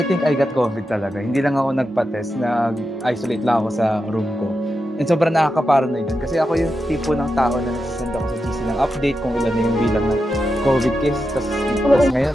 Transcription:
0.00 0.65 A#3 medium
0.00 0.64 C#4 medium
0.00 0.66 D#4 medium
0.00 0.38 C#5 loud
0.00 0.64 C#5 medium
0.69 4.97 G#3 medium
0.69 4.97 D#4 medium
0.69 4.97 F4 medium
0.69 9.30 C#5 medium
5.01 9.30 A#3 medium
5.01 9.30 F#4 medium
5.01 7.15 G#4 medium
7.17 9.31 A#4 medium
9.33 12.10 G#3 medium
9.33 12.10 D#4 medium
9.33 12.10 F4 medium
9.33 9.75 A#4 loud
9.33 12.10 C#5 medium
9.74 10.30 G#4 medium
10.28 10.42 C5 loud
10.42 11.19 C#5 loud
11.50 11.92 G#4 loud
11.90 12.10 F4 loud

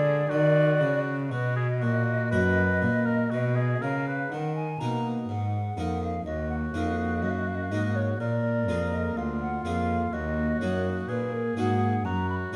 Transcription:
0.00 0.26 D3 medium
0.00 0.30 D3 medium
0.00 0.26 G#3 soft
0.00 0.26 F4 medium
0.00 0.32 G#4 medium
0.00 0.27 A#4 soft
0.00 0.28 D5 loud
0.29 0.82 D#3 medium
0.29 0.77 D#3 medium
0.29 1.21 F#4 medium
0.29 1.00 D5 loud
0.81 1.33 C#3 medium
0.81 1.27 C#3 medium
1.30 1.83 B2 medium
1.30 1.78 B2 medium
1.30 1.55 F#4 medium
1.30 3.78 D#5 medium
1.56 1.68 G#4 medium
1.81 2.34 A#2 medium
1.81 2.28 A#2 medium
1.81 2.30 F#4 medium
2.31 2.78 F#2 medium
2.31 2.83 F#2 medium
2.31 3.76 F#4 soft
2.31 3.76 A#4 medium
2.31 3.07 B4 loud
2.82 3.28 A#2 medium
2.82 3.32 A#2 medium
3.06 3.32 A#4 medium
3.30 3.78 B2 medium
3.30 3.81 B2 medium
3.30 3.58 F#4 medium
3.56 3.83 G#4 medium
3.82 4.31 C#3 medium
3.82 4.28 C#3 medium
3.82 4.07 A#4 medium
3.82 4.33 F5 medium
4.07 4.31 B4 medium
4.31 4.77 D#3 medium
4.31 4.77 D#3 soft
4.31 4.55 F#5 medium
4.55 4.81 G#5 medium
4.80 5.25 B2 soft
4.80 5.29 B2 soft
4.80 5.16 A#3 soft
4.80 5.51 D#4 soft
4.80 5.51 A#4 soft
4.80 5.07 A#5 medium
5.29 5.74 G#2 soft
5.29 5.77 G#2 medium
5.29 6.04 F#5 medium
5.77 6.22 F2 soft
5.77 6.25 F2 soft
5.77 6.12 A#3 soft
5.77 6.13 D#4 soft
5.77 6.13 A#4 soft
6.02 6.25 F5 medium
6.25 6.70 D#2 soft
6.25 6.74 D#2 medium
6.25 8.16 F#4 medium
6.25 6.49 D#5 medium
6.50 6.56 F#5 medium
6.74 7.19 F2 soft
6.74 7.24 F2 soft
6.74 7.44 A#3 soft
6.74 7.44 D#4 soft
6.74 7.45 A#4 soft
6.74 7.24 F5 medium
7.22 7.67 F#2 soft
7.22 7.73 F#2 medium
7.22 7.32 D#5 medium
7.30 7.41 F5 medium
7.39 7.49 D#5 medium
7.47 7.57 F5 medium
7.55 7.64 D#5 medium
7.63 7.73 F5 medium
7.71 8.19 G#2 soft
7.71 8.16 G#2 soft
7.71 8.07 A#3 soft
7.71 8.07 D#4 soft
7.71 8.07 A#4 soft
7.71 7.97 D#5 medium
7.96 8.19 C#5 medium
8.20 8.70 A#2 soft
8.20 8.65 A#2 soft
8.20 9.19 A#4 medium
8.20 8.94 D5 medium
8.68 9.13 F2 soft
8.68 9.16 F2 soft
8.68 9.38 A#3 soft
8.68 9.38 F4 soft
8.68 9.38 G#4 soft
8.93 9.16 D#5 medium
9.17 9.64 D2 medium
9.17 9.61 D2 soft
9.17 10.14 F4 medium
9.17 9.23 F5 medium
9.41 9.65 F#5 medium
9.65 10.09 F2 soft
9.65 10.12 F2 soft
9.65 10.00 A#3 soft
9.65 10.00 F4 soft
9.65 10.00 G#4 soft
9.65 10.15 F5 medium
10.13 10.57 D#2 soft
10.13 10.60 D#2 medium
10.13 11.11 F#4 medium
10.13 10.60 D#5 medium
10.61 11.05 F#2 soft
10.61 11.08 F#2 medium
10.61 11.30 A#3 soft
10.61 11.31 D#4 soft
10.61 11.31 F#4 soft
10.61 10.87 C#5 medium
11.09 11.56 A#2 soft
11.09 11.53 A#2 soft
11.09 12.05 G#4 soft
11.09 11.34 B4 medium
11.32 11.56 A#4 medium
11.57 12.04 G#2 medium
11.57 12.01 G#2 soft
11.57 11.91 A#3 soft
11.57 11.92 D#4 soft
11.57 11.92 F#4 soft
11.57 12.06 F#5 medium
12.05 12.52 F#2 medium
12.05 12.49 F#2 soft
12.05 12.56 F#4 medium
12.05 12.29 A#5 medium
12.30 12.36 B5 medium
12.52 12.56 G#2 soft
12.52 12.56 A#3 soft
12.52 12.56 C#6 medium

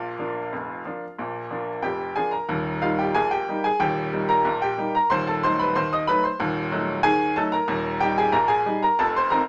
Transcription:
0.00 0.14 A#1 medium
0.00 0.13 A#2 medium
0.00 2.13 F4 medium
0.00 2.16 F5 medium
0.18 0.37 F3 soft
0.18 0.37 A#3 soft
0.18 0.38 D4 soft
0.52 0.80 F1 medium
0.52 0.80 F2 medium
0.85 1.03 F3 soft
0.85 1.03 A#3 soft
0.85 1.04 D4 soft
1.19 1.46 A#1 medium
1.19 1.46 A#2 medium
1.50 1.69 F3 soft
1.50 1.69 A#3 soft
1.50 1.69 D4 soft
1.82 2.11 F1 medium
1.82 2.11 F2 medium
1.82 2.14 G4 medium
1.82 2.16 G5 medium
2.16 2.34 F3 soft
2.16 2.34 A#3 soft
2.16 2.35 D4 soft
2.16 2.32 G#4 medium
2.16 2.32 G#5 medium
2.31 2.78 A#4 medium
2.31 2.81 A#5 medium
2.49 2.77 D#1 medium
2.49 2.77 D#2 medium
2.82 3.00 G3 medium
2.82 3.00 A#3 soft
2.82 3.00 D#4 medium
2.82 2.97 F4 medium
2.82 2.98 F5 medium
2.99 3.14 G4 medium
2.99 3.15 G5 medium
3.15 3.42 A#1 medium
3.15 3.42 A#2 medium
3.15 3.30 G#4 medium
3.15 3.31 G#5 medium
3.31 3.62 G4 medium
3.31 3.63 G5 medium
3.49 3.66 G3 medium
3.49 3.66 A#3 medium
3.49 3.66 D#4 medium
3.64 3.80 G#4 medium
3.64 3.80 G#5 medium
3.80 4.07 D#1 medium
3.80 4.07 D#2 medium
3.80 4.25 G4 medium
3.80 4.28 G5 loud
4.13 4.31 G3 soft
4.13 4.30 A#3 medium
4.13 4.31 D#4 medium
4.29 4.59 A#4 medium
4.29 4.61 A#5 loud
4.45 4.72 A#1 medium
4.45 4.72 A#2 medium
4.62 4.92 G4 medium
4.62 4.94 G5 medium
4.78 4.95 G3 soft
4.78 4.96 A#3 medium
4.78 4.96 D#4 medium
4.95 5.10 A#4 medium
4.95 5.10 A#5 medium
5.10 5.38 D#1 medium
5.10 5.38 D#2 medium
5.10 5.26 C5 medium
5.10 5.26 C6 loud
5.27 5.42 A4 medium
5.27 5.43 A5 medium
5.43 5.61 F#3 medium
5.43 5.61 A3 medium
5.43 5.62 D#4 medium
5.43 5.58 C5 medium
5.43 5.59 C6 loud
5.59 5.75 B4 medium
5.59 5.75 B5 loud
5.75 6.03 D#2 medium
5.75 6.02 D#3 medium
5.75 5.90 C5 medium
5.75 5.91 C6 loud
5.93 6.07 D#5 medium
5.93 6.08 D#6 loud
6.07 6.26 F#3 medium
6.07 6.25 A3 medium
6.07 6.26 D#4 medium
6.07 6.23 B4 medium
6.07 6.23 B5 loud
6.24 6.69 C5 medium
6.24 6.72 C6 medium
6.40 6.67 D#1 medium
6.40 6.67 D#2 loud
6.72 6.89 F#3 medium
6.72 6.89 A3 medium
6.72 6.90 D#4 medium
7.03 7.31 D#2 medium
7.03 7.31 D#3 medium
7.03 7.34 G#4 medium
7.03 7.36 G#5 loud
7.36 7.54 F#3 medium
7.36 7.55 A3 medium
7.36 7.55 D#4 medium
7.36 7.52 A4 medium
7.36 7.52 A5 loud
7.52 7.98 A#4 medium
7.52 8.01 A#5 loud
7.68 7.96 D#1 medium
7.68 7.96 D#2 medium
8.00 8.19 G3 medium
8.00 8.19 D#4 medium
8.00 8.17 G4 medium
8.00 8.17 G5 loud
8.18 8.33 G#4 medium
8.18 8.34 G#5 medium
8.32 8.61 A#1 medium
8.32 8.61 A#2 medium
8.32 8.49 A#4 medium
8.32 8.49 A#5 loud
8.48 8.80 G#4 medium
8.48 8.82 G#5 medium
8.66 8.84 G3 medium
8.66 8.84 D#4 medium
8.83 8.98 A#4 medium
8.83 8.99 A#5 loud
8.99 9.27 F1 medium
8.99 9.27 F2 medium
8.99 9.15 A4 medium
8.99 9.15 A5 loud
9.16 9.32 C5 medium
9.16 9.32 C6 loud
9.30 9.48 F3 medium
9.30 9.48 C4 medium
9.30 9.48 D#4 medium
9.30 9.48 A#4 medium
9.30 9.48 A#5 loud

